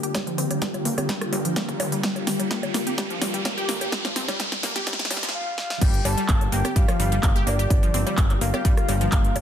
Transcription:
Already playing: analog synth bass G1, ambient pad D3 G3 A#3 F4 G4, riser
0.03 synth pluck G4, closed hi-hat
0.14 analog synth bass G1, kick, snare, closed hi-hat, high bongo
0.27 synth pluck F3, closed hi-hat
0.38 analog synth bass G1, synth pluck C4, open hi-hat
0.50 synth pluck G3, closed hi-hat, high bongo
0.62 analog synth bass G1, synth pluck G3, kick, snare, closed hi-hat
0.74 closed hi-hat, high bongo
0.85 analog synth bass G1, synth pluck A#3, open hi-hat
0.98 synth pluck G4, cross-stick, closed hi-hat, high bongo, high conga
1.09 analog synth bass G2, synth pluck G3, kick, snare, closed hi-hat
1.21 cross-stick, closed hi-hat
1.33 analog synth bass G1, synth pluck G3, open hi-hat, high bongo
1.45 synth pluck F3, closed hi-hat
1.56 analog synth bass G1, synth pluck A#3, kick, snare, closed hi-hat, high bongo
1.69 kick, closed hi-hat
1.80 analog synth bass G1, open hi-hat, high bongo
1.92 synth pluck G3, closed hi-hat
2.03 analog synth bass G1, synth pluck G3, kick, snare, closed hi-hat
2.16 closed hi-hat, high bongo
2.27 analog synth bass G1, synth pluck G3, snare, open hi-hat
2.39 synth pluck G3, closed hi-hat, high bongo
2.51 analog synth bass G1, synth pluck A#3, kick, snare, closed hi-hat
2.63 closed hi-hat, high bongo
2.74 analog synth bass G1, synth pluck A#3, snare, open hi-hat
2.87 synth pluck G4, closed hi-hat, high conga
2.98 analog synth bass G2, synth pluck G4, kick, snare, closed hi-hat, high bongo
3.10 synth pluck F3, closed hi-hat
3.21 analog synth bass G1, synth pluck G3, snare, open hi-hat, high bongo
3.34 synth pluck G3, closed hi-hat
3.45 synth pluck A#3, kick, snare, closed hi-hat, high bongo
3.57 synth pluck G4, closed hi-hat
3.69 synth pluck A#3, snare, open hi-hat
3.81 synth pluck G4, closed hi-hat, high bongo
3.92 kick, snare, closed hi-hat
4.05 synth pluck F3, snare, closed hi-hat, high bongo
4.16 analog synth bass G1, synth pluck C4, snare, open hi-hat
4.28 synth pluck G3, snare, closed hi-hat, high bongo
4.40 analog synth bass G1, synth pluck G3, kick, snare, closed hi-hat
4.52 snare, closed hi-hat
4.63 analog synth bass G1, synth pluck A#3, snare, open hi-hat, high bongo
4.76 synth pluck G4, snare, closed hi-hat, high conga
4.87 analog synth bass G2, synth pluck G3, kick, snare, closed hi-hat, high bongo
4.93 snare
4.99 snare, closed hi-hat
5.05 snare
5.10 analog synth bass G1, synth pluck G3, snare, open hi-hat, high bongo
5.17 snare
5.23 synth pluck F3, snare, closed hi-hat
5.29 snare
5.34 soft synth lead F5
5.58 snare
5.70 snare
5.81 analog synth bass G1, ambient pad D3 G3 A#3 F4 G4, synth pluck G3, soft synth lead G5, kick, closed hi-hat, crash, high bongo
5.94 closed hi-hat
6.05 analog synth bass G1, synth pluck G3, soft synth lead A5, open hi-hat, high bongo
6.17 synth pluck G3, closed hi-hat
6.29 analog synth bass G1, synth pluck A#3, kick, clap, closed hi-hat
6.41 closed hi-hat, high bongo
6.52 analog synth bass G1, synth pluck A#3, soft synth lead G5, open hi-hat
6.65 synth pluck G4, cross-stick, closed hi-hat, high bongo, high conga
6.76 analog synth bass G2, synth pluck G4, soft synth lead F5, kick, closed hi-hat
6.88 synth pluck F3, cross-stick, closed hi-hat, high bongo
7.00 analog synth bass G1, synth pluck G3, open hi-hat
7.12 synth pluck G3, closed hi-hat
7.23 analog synth bass G1, synth pluck A#3, kick, clap, closed hi-hat, high bongo
7.36 synth pluck G4, closed hi-hat
7.47 analog synth bass G1, synth pluck A#3, soft synth lead D5, open hi-hat, high bongo
7.59 synth pluck G4, closed hi-hat
7.70 analog synth bass G1, soft synth lead D5, kick, closed hi-hat, high bongo
7.83 synth pluck F3, closed hi-hat
7.94 analog synth bass G1, synth pluck C4, open hi-hat
8.06 synth pluck G3, closed hi-hat, high bongo
8.17 analog synth bass G1, synth pluck G3, kick, clap, closed hi-hat
8.30 clap, closed hi-hat, high bongo
8.41 analog synth bass G1, synth pluck A#3, soft synth lead F5, open hi-hat
8.54 synth pluck G4, cross-stick, closed hi-hat, high bongo, high conga
8.65 analog synth bass G2, synth pluck G3, kick, closed hi-hat
8.77 cross-stick, closed hi-hat
8.88 analog synth bass G1, synth pluck G3, open hi-hat, high bongo
9.01 synth pluck F3, closed hi-hat
9.12 analog synth bass G1, synth pluck A#3, soft synth lead F5, kick, clap, closed hi-hat, high bongo
9.24 closed hi-hat
9.36 analog synth bass G1, open hi-hat, high bongo

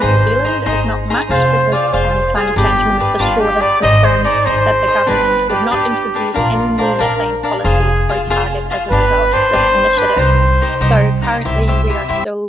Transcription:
0.00 upright bass G#1, cavaquinho D#4 G#4 C5 D#5, trumpet C5
0.44 cavaquinho D#4 G#4 C5 D#5
0.66 upright bass G#1, cavaquinho D#4 G#4 C5 D#5
1.10 cavaquinho D#4 G#4 C5 D#5
1.29 upright bass F1, cavaquinho F4 G#4 C5 F5, trumpet C5
1.72 cavaquinho F4 G#4 C5 F5, trumpet D5
1.93 upright bass F1, cavaquinho F4 G#4 C5 F5, trumpet C5
2.35 cavaquinho F4 G#4 C5 F5, trumpet G#4
2.56 upright bass G1, cavaquinho D4 G4 B4 D5, trumpet G4
2.99 cavaquinho D4 G4 B4 D5, trumpet G4
3.19 upright bass G1, cavaquinho D4 G4 B4 D5, trumpet F4
3.41 trumpet G4
3.60 cavaquinho D4 G4 B4 D5, trumpet D5
3.82 upright bass G#1, cavaquinho D#4 G#4 C5 D#5, trumpet D#5
4.04 trumpet C5
4.24 cavaquinho D#4 G#4 C5 D#5, trumpet D5
4.46 upright bass G#1, cavaquinho D#4 G#4 C5 D#5, trumpet C5
4.87 cavaquinho D#4 G#4 C5 D#5
5.07 upright bass G1, cavaquinho D4 G4 B4 D5, trumpet B4
5.49 cavaquinho D4 G4 B4 D5, trumpet G4
5.71 upright bass G1, cavaquinho D4 G4 B4 D5, trumpet G4
6.15 cavaquinho D4 G4 B4 D5
6.34 upright bass A#1, cavaquinho D4 A#4 D5 F5, trumpet F4
6.78 cavaquinho D4 A#4 D5 F5, trumpet C5
6.99 upright bass A#1, cavaquinho D4 A#4 D5 F5, trumpet A#4
7.43 cavaquinho D4 A#4 D5 F5
7.64 upright bass F1, cavaquinho F4 G#4 C5 F5, trumpet G#4
8.09 cavaquinho F4 G#4 C5 F5
8.27 upright bass F1, cavaquinho F4 G#4 C5 F5
8.71 cavaquinho F4 G#4 C5 F5
8.91 upright bass G1, cavaquinho D4 G4 B4 D5, trumpet B4
9.32 cavaquinho D4 G4 B4 D5, trumpet C5
9.53 upright bass G1, cavaquinho D4 G4 B4 D5
9.97 cavaquinho D4 G4 B4 D5, trumpet B4
10.16 upright bass C2, cavaquinho D#4 G4 C5 D#5, trumpet C5
10.61 cavaquinho D#4 G4 C5 D#5
10.80 upright bass C2, cavaquinho D#4 G4 C5 D#5
11.22 cavaquinho D#4 G4 C5 D#5
11.43 upright bass C2, violin section C4 G4 E5, cavaquinho E4 G4 C5 E5
11.68 cavaquinho E4 G4 C5 E5
11.90 cavaquinho E4 G4 C5 E5
12.09 upright bass G2, cavaquinho E4 G4 C5 E5

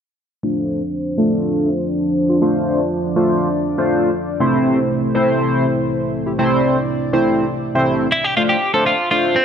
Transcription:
0.43 analog synth pad F3 D4 C5, analog polysynth A3 D4 F4 C5
1.18 analog polysynth A3 D4 F4 A4
2.29 analog polysynth F4 C5
2.42 analog polysynth A3 D4 F4 C5, analog synth pad D5
3.16 analog polysynth A3 D4 F4 C5
3.78 analog polysynth A3 D4 F4 C5
4.40 analog polysynth C3 A3 C4 E4 C5, analog synth pad C3 A3 E4 C5
5.15 analog polysynth C3 A3 C4 E4 C5
6.26 analog polysynth E4 G4
6.38 analog polysynth C3 A3 C4 E4 C5, analog synth pad D5
7.13 analog polysynth C3 A3 C4 E4 C5
7.75 analog polysynth C3 A3 C4 E4 C5
8.12 clean electric guitar E4
8.24 clean electric guitar G4
8.37 analog polysynth A3 D4 F4 C5, clean electric guitar F4
8.49 clean electric guitar G4
8.74 analog polysynth A3 D4 F4 C5, clean electric guitar A4
8.86 clean electric guitar F4
9.11 analog polysynth A3 D4 F4 C5, clean electric guitar F4
9.36 clean electric guitar C4

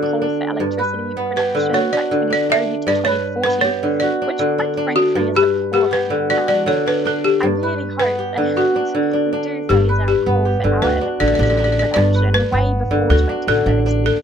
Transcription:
Already playing: kora D3 B3 F#4 G4
0.02 kora D4
0.22 kora D4
0.60 kora G2
0.79 kora B4
1.17 kora B3
1.36 kora G4, balafon B4
1.55 kora D3
1.73 kora F#4, balafon C#5
1.92 kora D4, balafon D5
2.11 kora D3
2.30 kora D4, balafon D5
2.50 kora D4, balafon E5
2.87 kora G2, balafon D5
3.05 kora B4, balafon C#5
3.44 kora B3, balafon B4
3.61 kora G4, balafon C#5
3.83 kora D3
4.00 kora F#4, balafon D5
4.22 kora D4
4.39 kora D3
4.58 kora D4
4.77 kora D4
4.96 balafon F#4
5.15 kora G2
5.35 balafon G4, kora B4
5.73 kora B3, balafon G4
5.91 kora G4, balafon B4
6.10 kora D3
6.30 kora F#4, balafon D5
6.48 kora D4, balafon D5
6.66 kora D3, balafon C#5
6.86 kora D4, balafon B4
7.05 kora D4, balafon A4
7.24 balafon G4
7.43 kora G2
7.63 kora B4
7.99 kora B3, balafon B4
8.19 kora G4
8.37 kora D3
8.56 kora F#4, balafon F#4
8.76 kora D4
8.95 kora D3
9.13 kora D4
9.33 kora D4
9.69 upright bass G1, kora G2, balafon G4
9.89 kora B4
10.08 balafon G4
10.26 upright bass G1, kora B3
10.45 kora G4
10.64 upright bass G1, kora D3
10.82 upright bass D2, kora F#4, balafon B4
11.01 kora D4
11.20 upright bass A1, kora D3, balafon D5
11.28 balafon D5
11.35 upright bass A1, kora D4, balafon D5
11.43 balafon D5
11.50 balafon D5
11.57 kora D4, balafon D5
11.64 balafon D5
11.72 balafon D5
11.79 balafon D5
11.94 upright bass G1, kora G2, balafon D5
12.15 kora B4
12.34 balafon B4
12.52 upright bass G1, kora B3
12.91 upright bass G1, kora D3
13.10 upright bass D2, kora F#4, balafon A4
13.29 kora D4
13.47 upright bass A1, kora D3, balafon A4
13.66 upright bass A1, kora D4
13.86 kora D4
14.06 balafon A4

